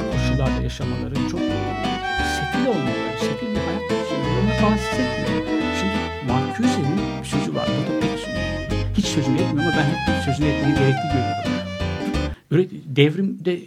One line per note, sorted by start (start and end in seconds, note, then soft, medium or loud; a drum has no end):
0.00 0.12 A3 soft
0.00 0.11 E4 soft
0.00 0.11 G4 medium
0.00 0.13 C5 medium
0.11 0.66 B1 medium
0.11 0.32 B2 medium
0.11 0.32 F#3 medium
0.11 0.32 B3 medium
0.11 0.32 D#4 medium
0.11 0.33 F#4 medium
0.11 0.46 D#5 medium
0.46 0.56 B2 medium
0.46 0.57 F#3 medium
0.46 0.57 B3 medium
0.46 0.57 D#4 medium
0.46 0.57 F#4 medium
0.79 1.34 F#1 medium
0.79 1.01 B2 medium
0.79 1.01 F#3 medium
0.79 1.01 B3 medium
0.79 1.02 D#4 medium
0.79 1.02 F#4 medium
1.15 1.26 B2 medium
1.15 1.26 F#3 medium
1.15 1.26 B3 medium
1.15 1.26 D#4 medium
1.15 1.26 F#4 medium
1.36 1.49 B3 soft
1.36 1.49 D#4 soft
1.36 1.48 F#4 medium
1.36 1.68 D5 medium
1.48 2.03 G1 medium
1.48 1.70 D3 medium
1.48 1.70 F#3 medium
1.48 1.70 B3 medium
1.48 1.70 D4 medium
1.48 2.53 F#4 medium
1.48 1.70 G4 medium
1.70 1.85 E5 medium
1.83 1.94 D3 medium
1.83 1.94 F#3 medium
1.83 1.95 B3 medium
1.83 1.95 D4 medium
1.83 1.95 G4 medium
1.83 2.02 F#5 medium
2.03 2.68 G5 medium
2.17 2.72 D2 medium
2.17 2.38 D3 medium
2.17 2.39 F#3 medium
2.17 2.39 B3 medium
2.17 2.39 D4 medium
2.17 2.39 G4 medium
2.52 2.63 D3 medium
2.52 2.63 F#3 medium
2.52 2.63 B3 medium
2.52 2.64 D4 medium
2.52 2.87 G4 medium
2.52 2.64 G4 medium
2.71 2.86 B3 soft
2.71 2.86 D4 soft
2.71 2.86 G4 medium
2.71 3.36 E5 medium
2.85 3.40 A1 medium
2.85 3.07 E3 medium
2.85 3.07 A3 medium
2.85 3.07 C4 medium
2.85 3.07 E4 medium
2.85 3.22 A4 medium
2.85 3.07 A4 medium
3.20 3.31 E3 medium
3.20 3.31 A3 medium
3.20 3.31 C4 medium
3.20 3.32 E4 medium
3.20 3.32 A4 medium
3.20 3.90 B4 medium
3.54 4.09 E2 medium
3.54 3.75 E3 medium
3.54 3.75 A3 medium
3.54 3.75 C4 medium
3.54 3.76 E4 medium
3.54 3.76 A4 medium
3.89 4.00 E3 medium
3.89 4.00 A3 medium
3.89 4.00 C4 medium
3.89 4.00 E4 medium
3.89 4.00 A4 medium
3.89 4.10 A4 medium
3.89 4.23 C5 loud
4.09 4.23 C4 soft
4.09 4.23 E4 medium
4.09 4.22 A4 medium
4.09 4.43 B4 medium
4.23 4.78 B1 medium
4.23 4.44 B2 medium
4.23 4.44 F#3 medium
4.23 4.44 A3 medium
4.23 4.44 D#4 medium
4.23 4.44 F#4 medium
4.23 5.26 A4 medium
4.46 4.77 D#5 medium
4.58 4.68 B2 medium
4.58 4.68 F#3 medium
4.58 4.69 A3 medium
4.58 4.69 D#4 medium
4.58 4.69 F#4 medium
4.80 4.93 E5 medium
4.91 5.46 F#1 medium
4.91 5.12 B2 medium
4.91 5.12 F#3 medium
4.91 5.13 A3 medium
4.91 5.13 D#4 medium
4.91 5.13 F#4 medium
4.91 5.26 D#5 loud
5.25 5.37 B2 medium
5.25 5.37 F#3 medium
5.25 5.37 A3 loud
5.25 5.38 D#4 medium
5.25 5.38 F#4 medium
5.25 5.58 B4 medium
5.47 5.60 A3 soft
5.47 5.60 D#4 medium
5.47 5.60 F#4 medium
5.47 6.25 E5 medium
5.59 6.15 E2 medium
5.59 5.81 E3 medium
5.59 5.81 B3 medium
5.59 5.81 D4 medium
5.59 5.81 G4 medium
5.59 6.24 A4 medium
5.94 6.05 E3 medium
5.94 6.05 B3 medium
5.94 6.06 D4 medium
5.94 6.06 G4 medium
6.28 6.84 G2 medium
6.28 6.49 D3 medium
6.28 6.49 F3 medium
6.28 6.49 B3 medium
6.28 6.50 D4 medium
6.28 6.60 G4 medium
6.28 6.50 G4 medium
6.61 6.74 D3 medium
6.61 6.74 F3 medium
6.61 6.74 B3 medium
6.61 6.75 D4 medium
6.61 6.94 G4 medium
6.61 6.75 G4 medium
6.84 6.97 B3 soft
6.84 6.97 D4 soft
6.84 6.97 G4 medium
6.97 7.31 C2 medium
6.97 7.18 C3 medium
6.97 7.18 G3 medium
6.97 7.18 A#3 medium
6.97 7.18 D#4 medium
6.97 7.18 G4 medium
7.32 7.65 D#2 medium
7.32 7.43 C3 medium
7.32 7.43 G3 medium
7.32 7.43 A#3 medium
7.32 7.43 D#4 medium
7.32 7.43 G4 medium
7.54 7.85 D5 medium
7.66 7.85 A#1 medium
7.66 7.86 C3 medium
7.66 7.86 G3 medium
7.66 7.87 A#3 medium
7.66 7.87 D#4 medium
7.66 7.86 G4 medium
7.87 8.00 A#3 soft
7.87 8.01 D#4 soft
7.87 8.00 G4 medium
7.87 8.03 C5 medium
7.87 muted upright bass stroke soft
8.00 8.34 G1 medium
8.00 8.12 C3 medium
8.00 8.12 G3 medium
8.00 8.12 A#3 medium
8.00 8.12 D#4 medium
8.00 8.12 G4 medium
8.00 8.25 A#4 medium
8.23 8.57 D#5 medium
8.35 8.68 F1 medium
8.35 8.56 F3 medium
8.35 8.56 C4 medium
8.35 8.56 D#4 medium
8.35 8.56 G#4 medium
8.69 9.02 G1 medium
8.69 8.80 F3 medium
8.69 8.81 C4 medium
8.69 8.81 D#4 medium
8.69 8.81 G#4 medium
9.03 9.37 G#1 medium
9.03 9.24 F3 medium
9.03 9.24 C4 medium
9.03 9.24 D#4 medium
9.03 9.23 G#4 medium
9.24 9.38 C4 soft
9.24 9.37 D#4 medium
9.24 9.37 G#4 medium
9.38 9.71 A#1 medium
9.38 9.49 F3 medium
9.38 9.49 C4 loud
9.38 9.49 D#4 medium
9.38 9.50 G#4 medium
9.59 9.91 G5 loud
9.72 10.06 C2 medium
9.72 9.93 D#3 medium
9.72 9.93 G3 medium
9.72 9.94 C4 medium
9.72 9.94 D#4 medium
9.72 9.94 G#4 medium
9.93 10.09 G#5 medium
10.06 10.40 F2 medium
10.06 10.18 D#3 medium
10.06 10.18 G3 medium
10.06 10.18 C4 medium
10.06 10.18 D#4 medium
10.06 10.18 G#4 medium
10.06 10.27 G5 loud
10.28 10.34 F5 medium
10.41 10.74 D#2 medium
10.41 10.61 D#3 medium
10.41 10.61 G3 medium
10.41 10.62 C4 medium
10.41 10.61 D#4 medium
10.41 10.60 G#4 medium
10.41 10.65 D#5 medium
10.62 10.75 C4 soft
10.62 10.75 D#4 soft
10.62 10.75 G#4 medium
10.62 10.99 G5 loud
10.75 11.09 G#2 medium
10.75 10.87 D#3 medium
10.75 10.87 G3 medium
10.75 10.87 C4 medium
10.75 10.87 D#4 medium
10.75 10.87 G#4 loud
10.97 11.45 F5 medium
11.09 11.44 G2 medium
11.09 11.30 D3 medium
11.09 11.31 F3 medium
11.09 11.31 B3 medium
11.09 11.31 D4 medium
11.09 11.31 G4 medium
11.44 11.78 F#2 medium
11.44 11.56 D3 medium
11.44 11.56 F3 medium
11.44 11.56 B3 medium
11.44 11.56 D4 medium
11.44 11.56 G4 medium
11.44 11.65 D5 medium
11.66 12.10 D5 medium
11.80 11.99 F2 medium
11.80 11.99 D3 medium
11.80 12.00 F3 medium
11.80 12.00 B3 medium
11.80 12.00 D4 medium
11.80 11.99 G4 medium
12.00 12.13 B3 soft
12.00 12.13 D4 medium
12.00 12.13 G4 medium
12.00 muted upright bass stroke soft
12.13 12.34 D2 medium
12.13 12.24 D3 medium
12.13 12.25 F3 medium
12.13 12.25 B3 medium
12.13 12.25 D4 medium
12.13 12.25 G4 medium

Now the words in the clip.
koşullarda yaşamaları, çok e, sefil olmaları, sefil bir hayat sürmeleri onları rahatsız etmiyor. Şimdi Marcuse'nin bir sözü var. Burada pek hiç sözünü etmiyor ama ben hep sözünü etmeye gerekli görüyorum. Devrimde